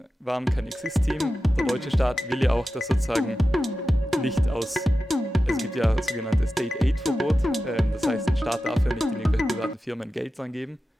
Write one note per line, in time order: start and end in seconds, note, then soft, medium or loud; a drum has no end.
0.47 9.73 C#5 medium
0.47 kick loud
0.47 percussion blips medium
0.71 closed hi-hat medium
0.86 claves soft
0.96 kick loud
1.10 percussion blips medium
1.20 closed hi-hat medium
1.20 mid tom medium
1.45 kick loud
1.59 mid tom medium
1.59 claves medium
1.69 closed hi-hat medium
1.69 percussion blips medium
1.93 kick loud
2.18 closed hi-hat medium
2.18 claves medium
2.32 percussion blips medium
2.42 kick loud
2.67 closed hi-hat medium
2.81 claves medium
2.91 kick loud
2.91 percussion blips medium
3.15 closed hi-hat medium
3.15 mid tom medium
3.40 kick loud
3.54 mid tom medium
3.54 percussion blips medium
3.64 closed hi-hat medium
3.89 kick loud
4.13 closed hi-hat medium
4.13 mid tom medium
4.13 percussion blips medium
4.37 kick loud
4.62 closed hi-hat medium
4.76 percussion blips medium
4.76 claves medium
4.86 kick loud
5.11 closed hi-hat medium
5.11 mid tom medium
5.35 kick loud
5.35 percussion blips medium
5.49 mid tom medium
5.49 claves medium
5.59 closed hi-hat medium
5.84 kick loud
5.98 percussion blips medium
6.08 closed hi-hat medium
6.08 claves medium
6.33 kick loud
6.57 closed hi-hat medium
6.57 percussion blips medium
6.71 claves medium
6.81 kick loud
7.06 closed hi-hat medium
7.06 mid tom medium
7.20 percussion blips medium
7.30 kick loud
7.44 mid tom medium
7.54 closed hi-hat medium
7.79 kick loud
7.79 percussion blips medium
8.03 closed hi-hat medium
8.03 mid tom medium
8.28 kick loud
8.28 percussion blips medium
8.42 8.44 D#4 medium
8.52 closed hi-hat medium
8.66 8.70 D#4 medium
8.66 claves soft
8.76 kick loud
8.91 percussion blips medium
9.01 9.04 D#4 medium
9.01 closed hi-hat medium
9.01 mid tom medium
9.25 9.30 D#4 medium
9.25 kick loud
9.39 mid tom medium
9.39 claves medium
9.50 closed hi-hat medium
9.50 percussion blips medium
9.64 9.66 D#4 medium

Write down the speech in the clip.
waren, kein Exist-Team. Der deutsche Mhm. Staat will ja auch, dass sozusagen nicht aus, also es gibt ja sogenannte State Aid-Verbot, ähm, Mhm. das heißt, ein Staat darf ja nicht in irgendwelche privaten Firmen Geld reingeben,